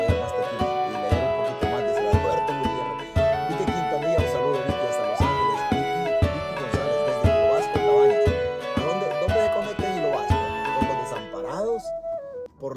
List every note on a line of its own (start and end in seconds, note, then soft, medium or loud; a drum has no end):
0.00 0.10 E5 medium
0.00 0.12 E5 loud
0.08 0.41 B2 medium
0.08 0.42 D3 medium
0.08 0.43 B3 medium
0.08 0.44 F#4 medium
0.08 0.21 B4 medium
0.08 0.23 B4 medium
0.08 bodhran medium
0.22 0.34 C#5 medium
0.28 bodhran soft
0.33 0.44 B4 medium
0.33 0.46 B4 loud
0.42 0.60 B2 medium
0.42 0.59 D3 medium
0.42 0.58 B3 medium
0.42 0.58 F#4 medium
0.42 0.62 C#5 medium
0.42 0.60 C#5 medium
0.59 0.95 B2 medium
0.59 0.94 D3 medium
0.59 0.93 B3 medium
0.59 0.92 F#4 medium
0.59 1.12 D5 medium
0.59 1.14 D5 medium
0.59 bodhran medium
0.93 1.10 D3 soft
0.93 1.11 B3 soft
0.93 1.10 F#4 medium
0.93 bodhran medium
1.09 1.43 B2 medium
1.09 1.44 F#3 medium
1.09 1.46 E4 medium
1.09 1.46 G#4 medium
1.09 1.46 E5 medium
1.09 1.46 E5 loud
1.09 bodhran medium
1.30 bodhran soft
1.44 1.62 B2 medium
1.44 1.62 F#3 medium
1.44 1.61 E4 medium
1.44 1.60 G#4 medium
1.61 1.97 B2 medium
1.61 1.97 F#3 medium
1.61 1.97 E4 medium
1.61 1.95 G#4 medium
1.61 1.81 F#5 medium
1.61 1.84 F#5 medium
1.61 bodhran loud
1.80 1.97 E5 medium
1.80 2.01 E5 loud
1.95 2.13 F#3 soft
1.95 2.12 E4 medium
1.95 2.13 G#4 soft
1.95 2.13 G#5 medium
1.95 2.16 G#5 loud
1.95 bodhran medium
2.11 2.46 C#3 medium
2.11 2.47 A3 medium
2.11 2.48 E4 medium
2.11 2.49 B4 medium
2.11 2.98 A5 medium
2.11 2.94 A5 loud
2.11 bodhran loud
2.31 bodhran soft
2.47 2.64 C#3 medium
2.47 2.63 A3 medium
2.47 2.63 E4 medium
2.47 2.62 B4 medium
2.47 bodhran medium
2.63 3.00 C#3 medium
2.63 2.99 A3 medium
2.63 2.99 E4 medium
2.63 2.97 B4 medium
2.63 bodhran medium
2.99 3.15 A3 soft
2.99 3.16 E4 medium
2.99 3.16 B4 medium
2.99 bodhran medium
3.15 3.49 C#3 medium
3.15 3.50 A3 medium
3.15 3.51 E4 medium
3.15 3.52 A4 medium
3.15 3.34 E5 medium
3.15 3.35 E5 loud
3.15 bodhran medium
3.33 3.65 F#5 medium
3.33 3.53 F#5 medium
3.33 bodhran soft
3.50 3.67 C#3 medium
3.50 3.67 A3 medium
3.50 3.66 E4 medium
3.50 3.66 A4 medium
3.50 3.70 G#5 medium
3.66 4.02 C#3 medium
3.66 4.02 A3 medium
3.66 4.02 E4 medium
3.66 4.00 A4 medium
3.66 4.04 F#5 medium
3.66 4.02 F#5 medium
3.66 bodhran medium
4.01 4.18 A3 soft
4.01 4.19 E4 soft
4.01 4.18 A4 soft
4.01 4.18 E5 medium
4.01 4.18 E5 loud
4.01 bodhran soft
4.17 4.52 D3 medium
4.17 4.53 B3 medium
4.17 4.53 F#4 medium
4.17 4.52 B4 medium
4.17 4.56 B4 loud
4.17 4.54 B4 loud
4.17 bodhran medium
4.36 bodhran soft
4.53 4.70 D3 medium
4.53 4.70 B3 medium
4.53 4.69 F#4 medium
4.53 4.68 B4 medium
4.53 4.70 C#5 medium
4.53 4.73 C#5 medium
4.68 5.05 D3 medium
4.68 5.05 B3 medium
4.68 5.04 F#4 medium
4.68 5.03 B4 medium
4.68 5.22 D5 medium
4.68 5.24 D5 loud
4.68 bodhran medium
5.04 5.22 B3 soft
5.04 5.21 F#4 medium
5.04 5.20 B4 soft
5.04 bodhran soft
5.20 5.53 C#3 medium
5.20 5.54 G#3 medium
5.20 5.55 E4 loud
5.20 5.56 B4 medium
5.20 5.55 B5 loud
5.20 5.56 B5 loud
5.20 bodhran loud
5.38 bodhran soft
5.54 5.71 C#3 medium
5.54 5.72 G#3 medium
5.54 5.71 E4 medium
5.54 5.70 B4 medium
5.54 5.72 G#5 medium
5.54 5.73 G#5 loud
5.70 6.07 C#3 medium
5.70 6.07 G#3 medium
5.70 6.06 E4 medium
5.70 6.04 B4 medium
5.70 6.07 F#5 loud
5.70 6.08 F#5 loud
5.70 bodhran medium
6.05 6.22 G#3 soft
6.05 6.23 E4 soft
6.05 6.22 B4 soft
6.05 6.22 E5 loud
6.05 6.24 E5 medium
6.05 bodhran medium
6.22 6.55 D3 medium
6.22 6.57 F#3 medium
6.22 6.57 A3 medium
6.22 6.58 A4 loud
6.22 6.59 D5 medium
6.22 6.54 D5 loud
6.22 bodhran loud
6.40 bodhran soft
6.54 6.73 D3 medium
6.54 6.75 C#5 medium
6.54 6.57 D5 medium
6.54 bodhran medium
6.58 6.73 F#3 medium
6.58 6.73 A3 medium
6.58 6.72 A4 medium
6.58 6.76 C#5 medium
6.73 7.09 D3 medium
6.73 7.08 F#3 medium
6.73 7.07 A3 medium
6.73 7.05 A4 medium
6.73 7.27 D5 loud
6.73 7.24 D5 medium
6.73 bodhran loud
7.06 7.24 F#3 soft
7.06 7.25 A3 medium
7.06 7.24 A4 soft
7.06 bodhran medium
7.24 7.56 C#3 medium
7.24 7.57 G#3 medium
7.24 7.58 E4 medium
7.24 7.59 G#4 medium
7.24 7.60 E5 medium
7.24 7.62 E5 loud
7.24 bodhran loud
7.43 bodhran soft
7.57 7.74 C#3 medium
7.57 7.74 G#3 medium
7.57 7.74 E4 medium
7.57 7.72 G#4 medium
7.57 7.77 G#5 medium
7.57 7.80 G#5 medium
7.74 8.10 C#3 medium
7.74 8.10 G#3 medium
7.74 8.09 E4 medium
7.74 8.07 G#4 medium
7.74 8.06 F#5 medium
7.74 bodhran medium
7.78 8.13 F#5 loud
8.06 8.26 E4 soft
8.06 8.26 G#4 medium
8.06 8.27 E5 medium
8.06 8.11 F#5 medium
8.06 bodhran medium
8.11 8.26 G#3 soft
8.11 8.27 E5 loud
8.25 8.59 D3 medium
8.25 8.61 B3 medium
8.25 8.61 F#4 medium
8.25 8.60 B4 medium
8.25 8.63 B4 medium
8.25 8.59 B4 loud
8.25 bodhran loud
8.45 bodhran soft
8.60 8.77 D3 medium
8.60 8.77 B3 medium
8.60 8.76 F#4 medium
8.60 8.75 B4 medium
8.60 8.80 C#5 medium
8.60 8.81 C#5 medium
8.77 9.12 D3 medium
8.77 9.13 B3 medium
8.77 9.11 F#4 medium
8.77 9.10 B4 medium
8.77 9.12 D5 medium
8.77 9.29 D5 medium
8.77 bodhran medium
9.11 9.28 B3 soft
9.11 9.28 F#4 soft
9.11 9.28 B4 medium
9.11 9.27 D5 medium
9.11 bodhran medium
9.28 9.61 E3 medium
9.28 9.62 G#3 medium
9.28 9.63 F#4 medium
9.28 9.64 B4 medium
9.28 9.60 E5 medium
9.28 9.61 E5 loud
9.28 bodhran medium
9.47 bodhran soft
9.62 9.79 E3 medium
9.62 9.79 G#3 medium
9.62 9.79 F#4 medium
9.62 9.78 B4 medium
9.79 10.17 E3 medium
9.79 10.14 G#3 medium
9.79 10.13 F#4 medium
9.79 10.11 B4 medium
9.79 9.98 F#5 medium
9.79 9.99 F#5 medium
9.79 bodhran medium
9.97 10.15 E5 medium
9.97 10.17 E5 loud
10.12 10.30 G#3 soft
10.12 10.30 F#4 soft
10.12 10.29 B4 soft
10.12 10.30 G#5 medium
10.12 10.33 G#5 loud
10.12 bodhran medium
10.30 10.63 C#3 medium
10.30 10.65 A3 medium
10.30 10.66 E4 medium
10.30 10.65 B4 loud
10.30 11.12 A5 medium
10.30 11.03 A5 loud
10.30 bodhran medium
10.49 bodhran soft
10.64 10.81 C#3 medium
10.64 10.81 A3 medium
10.64 10.81 E4 medium
10.64 10.80 B4 medium
10.64 bodhran medium
10.81 11.16 C#3 medium
10.81 11.16 A3 medium
10.81 11.16 E4 medium
10.81 11.14 B4 medium
10.81 bodhran medium
11.15 11.33 A3 medium
11.15 11.32 E4 medium
11.15 11.32 B4 medium
11.15 bodhran medium
11.35 11.52 B4 medium
11.50 11.69 C#5 medium
11.68 11.83 F#5 medium
11.83 12.00 E5 medium
12.02 12.20 E5 medium
12.18 12.35 C#5 medium
12.34 12.46 B4 medium